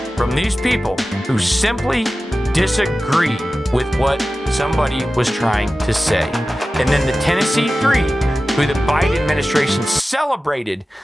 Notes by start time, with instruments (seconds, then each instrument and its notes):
Already playing: analog polysynth G3 D4 E4 C5, alto saxophone A4
0.04 muted clean electric guitar stroke, closed hi-hat
0.17 fm bass G1, analog polysynth G3 C4 F4 A4, muted clean electric guitar stroke, kick, closed hi-hat
0.31 clean electric guitar F4 A4 D5, closed hi-hat
0.43 muted clean electric guitar stroke, kick, closed hi-hat
0.58 clean electric guitar F4 A4 C5, closed hi-hat
0.70 fm bass G1, clean electric guitar F4 A4 C5, closed hi-hat
0.85 muted clean electric guitar stroke, closed hi-hat
0.97 fm bass G2, muted clean electric guitar stroke, snare, closed hi-hat
1.12 fm bass G2, clean electric guitar F4 A4 C5, closed hi-hat
1.24 clean electric guitar F4 A4 C5, closed hi-hat
1.38 fm bass F2, muted clean electric guitar stroke, closed hi-hat
1.51 muted clean electric guitar stroke, kick, closed hi-hat
1.65 muted clean electric guitar stroke, closed hi-hat
1.78 fm bass G1, clean electric guitar F4 A4 C5, closed hi-hat
1.92 muted clean electric guitar stroke, closed hi-hat
2.05 clean electric guitar F4 A4 C5, snare, closed hi-hat
2.19 muted clean electric guitar stroke, closed hi-hat
2.31 fm bass A#1, alto saxophone G4, muted clean electric guitar stroke, kick, closed hi-hat
2.45 clean electric guitar F4 A4 D5, kick, closed hi-hat
2.58 fm bass A1, analog polysynth G3 B3 D4 A4, alto saxophone B4, muted clean electric guitar stroke, kick, closed hi-hat
2.72 clean electric guitar D4 G4 B4, closed hi-hat
2.84 fm bass A1, clean electric guitar D4 G4 B4, closed hi-hat
2.99 alto saxophone A4, muted clean electric guitar stroke, closed hi-hat
3.11 fm bass A2, muted clean electric guitar stroke, snare, closed hi-hat
3.25 fm bass A2, clean electric guitar D4 G4 B4, closed hi-hat
3.38 clean electric guitar D4 G4 B4, alto saxophone A4, closed hi-hat
3.52 fm bass D2, muted clean electric guitar stroke, closed hi-hat
3.65 alto saxophone G4, muted clean electric guitar stroke, kick, closed hi-hat
3.79 muted clean electric guitar stroke, closed hi-hat
3.92 fm bass D2, clean electric guitar D4 G4 B4, kick, closed hi-hat
4.06 muted clean electric guitar stroke, closed hi-hat
4.19 clean electric guitar D4 G4 B4, snare, closed hi-hat
4.33 muted clean electric guitar stroke, closed hi-hat
4.46 fm bass B1, alto saxophone G4, muted clean electric guitar stroke, kick, closed hi-hat
4.60 clean electric guitar D4 G4 C#5, closed hi-hat
4.72 fm bass A#1, analog polysynth G#3 C4 D#4 A#4, kick, closed hi-hat
4.86 clean electric guitar D#4 G#4 C5, closed hi-hat
4.99 fm bass A#1, clean electric guitar D#4 G#4 C5, alto saxophone C5, closed hi-hat
5.14 muted clean electric guitar stroke, closed hi-hat
5.26 fm bass A#2, alto saxophone G#4, muted clean electric guitar stroke, snare, closed hi-hat
5.40 fm bass A#2, clean electric guitar D#4 G#4 C5, closed hi-hat
5.53 clean electric guitar D#4 G#4 C5, alto saxophone F4, kick, closed hi-hat
5.67 fm bass D#2, alto saxophone D#4, muted clean electric guitar stroke, closed hi-hat
5.79 muted clean electric guitar stroke, kick, clap, closed hi-hat
5.94 muted clean electric guitar stroke, clap, closed hi-hat
6.06 fm bass D#2, clean electric guitar D#4 G#4 C5, clap, closed hi-hat
6.21 clean electric guitar D#4 G#4 C5, clap, closed hi-hat
6.33 fm bass A#2, clean electric guitar D#4 G#4 C5, clap, closed hi-hat
6.47 fm bass A#1, muted clean electric guitar stroke, clap, closed hi-hat
6.60 alto saxophone G4, muted clean electric guitar stroke, clap, closed hi-hat
6.74 fm bass D#2, clean electric guitar D#4 G#4 D5, clap, closed hi-hat
6.87 fm bass D2, string machine D3 C4 E4 G4, horn section E3 C4 G4, analog polysynth G3 C4 D4 E4 A4, alto saxophone C5, muted clean electric guitar stroke, kick, closed hi-hat, crash
7.01 clean electric guitar E4 G4 C5, closed hi-hat
7.13 fm bass D2, horn section E3 C4 A4, clean electric guitar E4 G4 C5, closed hi-hat
7.28 alto saxophone A4, muted clean electric guitar stroke, closed hi-hat
7.40 fm bass D3, horn section E3 C4 G4, muted clean electric guitar stroke, snare, closed hi-hat
7.54 fm bass D3, clean electric guitar E4 G4 C5, closed hi-hat
7.67 horn section E3 C4 G4, clean electric guitar E4 G4 C5, alto saxophone A4, open hi-hat
7.81 fm bass A2, muted clean electric guitar stroke, closed hi-hat
7.94 fm bass D2, alto saxophone G4, muted clean electric guitar stroke, kick, closed hi-hat
8.08 muted clean electric guitar stroke, closed hi-hat
8.21 fm bass C2, clean electric guitar E4 G4 C5, kick, closed hi-hat
8.35 alto saxophone A4, muted clean electric guitar stroke, closed hi-hat
8.47 clean electric guitar E4 G4 C5, alto saxophone G4, snare, closed hi-hat
8.58 fm bass A1, alto saxophone F4
8.62 muted clean electric guitar stroke, closed hi-hat
8.67 alto saxophone G4
8.74 fm bass G1, analog polysynth G3 C4 D4 F4 A4, string machine G3 F4, alto saxophone G4, muted clean electric guitar stroke, kick, closed hi-hat
8.89 fm bass G#1, clean electric guitar F4 A4 D5, closed hi-hat
9.01 fm bass G1, horn section F3 D4 A4, alto saxophone C5, muted clean electric guitar stroke, kick, closed hi-hat
9.15 clean electric guitar F4 A4 C5, closed hi-hat
9.28 fm bass G1, horn section D3 C4 G4, clean electric guitar F4 A4 C5, closed hi-hat
9.43 alto saxophone A4, muted clean electric guitar stroke, closed hi-hat
9.55 fm bass G2, horn section D3 C4 G4, snare, closed hi-hat
9.69 fm bass G2, clean electric guitar F4 A4 C5, closed hi-hat
9.82 horn section F3 D4 A4, clean electric guitar F4 A4 C5, alto saxophone A4, open hi-hat
9.96 fm bass D2, muted clean electric guitar stroke, closed hi-hat